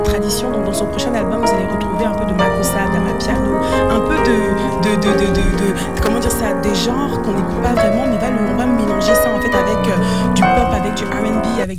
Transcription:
Already playing: C#2 G#2 E4 G#4
0.05 G#3
0.28 A#3
0.50 C#4
0.73 E4
0.96 C#4
1.21 A#3
1.43 G#2 E4 A#4
1.69 G#3
1.93 G#2
2.16 G#3
2.39 F1 F2 A#4 D5
2.63 C3
2.86 G#3
3.08 A#3
3.29 C4
3.52 D#4
3.72 C4 G#4 C5
3.96 A#3
4.16 C3 G4 A#4
4.40 G#3
4.63 C3
4.86 G#3
5.06 A#1 C#4 G4
5.30 F2
5.54 A#3
5.77 F2
6.01 C#4
6.23 A#3
6.45 C#4
6.67 A#3
6.88 F2
7.11 A#3
7.33 F2
7.56 A#3
7.77 C#2 C#5 E5
8.01 G#2
8.23 G#3
8.44 B3
8.65 C#4
8.87 D#4
9.08 C#4 B4 D#5
9.31 B3
9.52 B1 B4 D5
9.75 F#2
9.98 A3
10.20 B3
10.42 A1 C5 F#5
10.67 E2
10.89 G3
11.11 C4
11.34 E4
11.57 B4

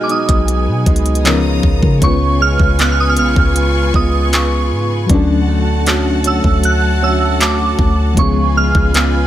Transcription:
Already playing: B2 F#3 G#3 B3 D#4 F#4 G#4 G#5
0.03 D6
0.09 D#4 D#6, closed hi-hat
0.29 B1, kick, closed hi-hat
0.48 closed hi-hat
0.67 B2
0.86 C#2 G#3, kick, closed hi-hat
0.96 closed hi-hat
1.06 closed hi-hat
1.15 closed hi-hat
1.24 C#3 F3 B3 C#4 D#4 F4 A#5 D#6, clap, closed hi-hat
1.28 A#4
1.63 C#2, kick
1.83 C#3, kick
1.99 C#2 C#3 G#3 B3 F4 B4 G#5 C#6, kick, closed hi-hat
2.03 C#4 F4 C#6
2.07 B4
2.40 G#3 F6
2.59 C#2, kick
2.79 G#3 B3 F4 F#6, clap, closed hi-hat
2.92 F6
3.00 D#6
3.09 F6
3.17 B1 B3 F6, closed hi-hat
3.36 C#2, kick
3.56 closed hi-hat
3.94 C#2 G#3 B3 F4 D#6, kick
4.32 G#3 C#6, clap, closed hi-hat
4.71 G#2
5.06 D2 D3 F#3 A3 F#4 F#5 A5, kick, closed hi-hat
5.11 C#4 D4
5.15 A4
5.48 A3
5.86 A3 C#4 F#4, clap, closed hi-hat
6.24 C#4 E6, closed hi-hat
6.44 D2, kick
6.63 F#6, closed hi-hat
7.02 A3 C#4 F#4 E6
7.40 A3 D6, clap, closed hi-hat
7.79 D2, kick
8.14 C#2 C#3 F3 G#3 F4 B4 G#5, kick, closed hi-hat
8.18 B3 C#4 C#6
8.22 G#4
8.56 G#3 F6
8.75 C#2, kick
8.94 G#3 B3 F4, clap, closed hi-hat

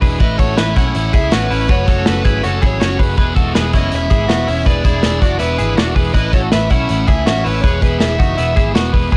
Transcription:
0.01 E1 G#3 D4 E4 G#4 B4, kick, open hi-hat
0.05 E3
0.20 A1 A2 E3 A3 C#4 E4 B4 D#5, kick, closed hi-hat
0.38 A1 C#4 E4 F#4 A4 C#5, kick, closed hi-hat
0.43 A3
0.57 A1 E3 A3 C#4 E4 B4 E5, snare, closed hi-hat
0.76 B1 A3 C#4 E4 F#5, kick, snare, closed hi-hat
0.95 A1 A2 E3 A3 C#4 E4, closed hi-hat
1.13 C#2 A3 C#4 E4 G#4 E5, kick, closed hi-hat
1.30 A1 E3 A3 C#4 E4 F#4 B4, snare, closed hi-hat
1.49 A1 A3 C#4 E4, open hi-hat
1.68 F#1 F#2 C#3 F#3 A3 C#4 F#4 B4 C#5, kick, closed hi-hat
1.87 F#1 F#3 A3 C#4 F#4 A4, kick, closed hi-hat
2.06 F#1 F#3 A3 C#4 F#4 B4, snare, closed hi-hat
2.24 G#1 F#3 A3 C#4 E4 F#4 G#4, kick, closed hi-hat
2.43 F#1 F#2 C#3 F#3 A3 C#4 F#4 A4, closed hi-hat
2.62 A1 F#3 A3 C#4 E4 F#4 G#4, kick, closed hi-hat
2.66 C#5
2.80 F#1 F#3 A3 C#4 F#4, snare, closed hi-hat
2.99 F#1 F#3 A3 C#4 F#4 G#4 B4, kick, open hi-hat
3.17 E1 E2 B2 E3 G#3 B3 E4 G#4 B4, kick, closed hi-hat
3.36 E1 E3 G#3 B3 E4 F#4 A4, kick, closed hi-hat
3.54 E1 E3 G#3 B3 E4 G#4 B4, snare, closed hi-hat
3.73 F#1 E3 G#3 B3 C#4 E4 D#5, kick, snare, closed hi-hat
3.92 E1 E2 B2 E3 G#3 B3 E4 E5, closed hi-hat
4.10 G#1 E3 G#3 B3 E4 G#4, kick, closed hi-hat
4.28 E1 E3 G#3 B3 E4 F#4, snare, closed hi-hat
4.46 E1 E3 G#3 B3 C#4 E4, open hi-hat
4.66 E1 E2 B2 E3 G#3 D4 E4 G#4 B4 D5, kick, closed hi-hat
4.84 E1 E3 G#3 D4 E4 G#4, kick, closed hi-hat
5.03 E1 E3 G#3 D4 E4, snare, closed hi-hat
5.21 E3 G#3 D4 E4 F#4, kick, closed hi-hat
5.39 E1 E2 B2 E3 G#3 B3 D4 E4 B4, closed hi-hat
5.58 G#1 E3 G#3 D4 E4 G#4, closed hi-hat
5.77 E1 E3 G#3 D4 E4 F#4, snare, closed hi-hat
5.95 E1 E3 G#3 D4 E4 G#4 B4, kick, open hi-hat
6.14 A1 A2 E3 A3 C#4 E4 B4 D#5, kick, closed hi-hat
6.33 A1 A3 C#4 E4 F#4 A4 C#5, kick, closed hi-hat
6.52 A1 E3 A3 C#4 E4 B4 E5, snare, closed hi-hat
6.70 B1 A3 C#4 E4 F#5, kick, closed hi-hat
6.89 A1 A2 E3 A3 C#4 E4, closed hi-hat
7.07 C#2 A3 C#4 E4 G#4 E5, kick, closed hi-hat
7.26 A1 E3 A3 C#4 E4 F#4, snare, closed hi-hat
7.44 A1 A3 C#4 E4 B4, open hi-hat
7.61 E1 E2 B2 E3 G#3 B3 E4 G#4 B4 C#5, kick, closed hi-hat
7.81 E1 E3 G#3 B3 E4 G#4 B4, kick, closed hi-hat
7.99 E1 E3 G#3 B3 E4 E5, snare, closed hi-hat
8.18 F#1 E3 G#3 B3 D#4 E4 F#4, kick, closed hi-hat
8.37 E1 E2 B2 E3 G#3 B3 E4, closed hi-hat
8.56 G#1 E3 G#3 B3 E4 G#4, kick, closed hi-hat
8.74 E1 E3 G#3 B3 E4 F#4, snare, closed hi-hat
8.93 E1 E3 G#3 B3 E4 G#4 B4, kick, open hi-hat
9.12 E1 E2 B2 G#4 B4, kick, closed hi-hat

